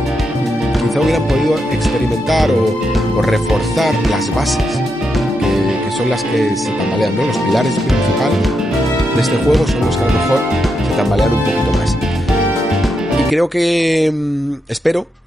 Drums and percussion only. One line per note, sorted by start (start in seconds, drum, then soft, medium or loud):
0.06 closed hi-hat medium
0.20 kick loud
0.20 closed hi-hat medium
0.20 muted conga soft
0.35 closed hi-hat soft
0.46 closed hi-hat medium
0.46 muted conga soft
0.62 closed hi-hat soft
0.62 high conga medium
0.73 kick loud
0.73 snare loud
0.73 clap medium
0.73 muted conga soft
0.89 high conga medium
1.02 open hi-hat medium
1.02 high conga medium
1.02 low conga medium
1.16 closed hi-hat soft
1.30 kick loud
1.30 closed hi-hat medium
1.57 closed hi-hat medium
1.57 muted conga soft
1.57 high conga medium
1.71 closed hi-hat soft
1.71 high conga medium
1.85 kick loud
1.85 snare loud
1.85 clap loud
1.85 muted conga soft
2.00 high conga medium
2.12 closed hi-hat medium
2.12 muted conga soft
2.12 low conga medium
2.26 closed hi-hat medium
2.40 kick loud
2.40 closed hi-hat medium
2.56 closed hi-hat soft
2.67 closed hi-hat medium
2.67 muted conga soft
2.82 closed hi-hat soft
2.82 high conga medium
2.95 kick loud
2.95 snare medium
2.95 clap medium
3.10 high conga medium
3.23 open hi-hat medium
3.23 high conga medium
3.23 low conga medium
3.36 closed hi-hat medium
3.50 kick loud
3.50 closed hi-hat medium
3.50 muted conga soft
3.64 closed hi-hat soft
3.77 closed hi-hat medium
3.77 muted conga soft
3.77 high conga medium
3.91 snare soft
3.91 closed hi-hat soft
3.91 high conga medium
4.05 kick loud
4.05 snare loud
4.05 clap loud
4.05 muted conga soft
4.19 closed hi-hat soft
4.19 high conga medium
4.32 closed hi-hat medium
4.32 muted conga soft
4.32 low conga medium
4.46 closed hi-hat medium
4.60 kick loud
4.60 closed hi-hat medium
4.86 closed hi-hat medium
4.86 muted conga soft
5.01 closed hi-hat soft
5.01 high conga medium
5.15 kick loud
5.15 snare loud
5.15 clap medium
5.28 closed hi-hat soft
5.28 high conga medium
5.42 open hi-hat medium
5.42 muted conga soft
5.42 high conga medium
5.42 low conga medium
5.56 closed hi-hat medium
7.35 snare medium
7.50 snare medium
7.63 snare medium
7.77 snare medium
7.90 kick loud
7.90 crash loud
7.90 low conga medium
8.04 closed hi-hat soft
8.17 closed hi-hat medium
8.17 muted conga soft
8.30 snare soft
8.30 closed hi-hat soft
8.30 high conga medium
8.45 kick loud
8.45 snare loud
8.45 clap loud
8.45 muted conga soft
8.58 closed hi-hat soft
8.58 high conga medium
8.71 closed hi-hat medium
8.71 low conga medium
8.86 closed hi-hat medium
8.99 kick loud
8.99 closed hi-hat medium
8.99 muted conga soft
9.16 closed hi-hat soft
9.27 closed hi-hat medium
9.27 muted conga soft
9.41 closed hi-hat soft
9.41 high conga medium
9.54 kick loud
9.54 snare loud
9.54 clap medium
9.54 muted conga soft
9.69 kick loud
9.69 high conga medium
9.82 closed hi-hat medium
9.82 high conga medium
9.82 low conga medium
9.96 closed hi-hat medium
10.09 kick loud
10.09 closed hi-hat medium
10.09 low conga medium
10.24 closed hi-hat soft
10.36 closed hi-hat medium
10.36 muted conga soft
10.50 snare soft
10.50 closed hi-hat soft
10.50 high conga medium
10.64 kick loud
10.64 snare loud
10.64 clap loud
10.78 closed hi-hat soft
10.78 high conga medium
10.92 closed hi-hat medium
10.92 muted conga soft
10.92 low conga medium
11.05 closed hi-hat medium
11.19 kick loud
11.19 closed hi-hat medium
11.45 closed hi-hat medium
11.45 muted conga soft
11.61 closed hi-hat soft
11.61 high conga medium
11.74 kick loud
11.74 snare loud
11.74 clap medium
11.88 kick loud
11.88 closed hi-hat soft
11.88 high conga medium
12.01 closed hi-hat medium
12.01 muted conga soft
12.01 high conga medium
12.01 low conga medium
12.15 closed hi-hat medium
12.29 kick loud
12.29 closed hi-hat medium
12.29 low conga medium
12.56 closed hi-hat medium
12.70 snare soft
12.70 closed hi-hat soft
12.70 high conga medium
12.84 kick loud
12.84 snare loud
12.84 clap medium
12.99 high conga medium
13.12 closed hi-hat medium
13.12 low conga medium
13.25 closed hi-hat medium